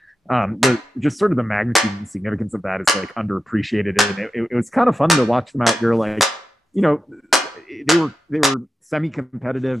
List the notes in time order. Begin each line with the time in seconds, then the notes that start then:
0.64 clap
1.76 clap
2.88 clap
3.99 clap
5.11 clap
5.67 clap
6.22 clap
7.33 clap
7.90 clap
8.44 clap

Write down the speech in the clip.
um, the just sort of the magnitude and significance of that is like underappreciated, and it, it, was kind of fun to watch them out. You're like, you know, they were they were semi-competitive.